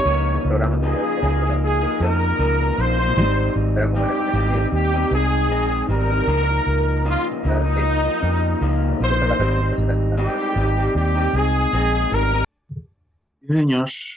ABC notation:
X:1
M:4/4
L:1/16
Q:"Swing 16ths" 1/4=77
K:Ab
V:1 name="Trumpet"
d2 z2 A4 A2 B4 c2- | c2 z2 G4 G2 A4 B2- | B4 F2 E6 z2 c2- | c2 z2 G4 G2 A4 B2 |]
V:2 name="Clean electric guitar"
[D,F,B,E]4 [D,F,B,E]2 [D,F,B,E] [F,B,E]2 [F,B,E] [D,F,B,E]2 [D,F,B,E]2 [D,F,B,E] [F,B,E] | [A,,G,CE]4 [A,,G,CE]2 [A,,G,CE] [G,CE]2 [G,CE] [A,,CE]2 [A,,CE]2 [A,,G,CE] [G,CE] | [D,F,B,E] [F,B,E]3 [D,F,B,E]2 [D,F,B,E] [F,B,E]2 [F,B,E] [D,F,B,E]2 [D,F,B,E]2 [D,F,B,E] [F,B,E] | [A,,G,CE] [G,CE]3 [A,,G,CE]2 [A,,G,CE] [G,CE]2 [G,CE] [A,,CE]2 [A,,CE]2 [A,,G,CE] [G,CE] |]
V:3 name="Fingered electric bass" clef=bass
D,,2 D,,3 z D,,4 F,,2 D,,2 B,,,2 | A,,,2 A,,,3 z A,,,2 E,,2 C,,2 B,,,2 A,,,2 | D,,2 D,,3 z D,,4 F,,2 D,,2 B,,,2 | A,,,2 A,,,3 z A,,,2 E,,2 C,,2 B,,,2 A,,,2 |]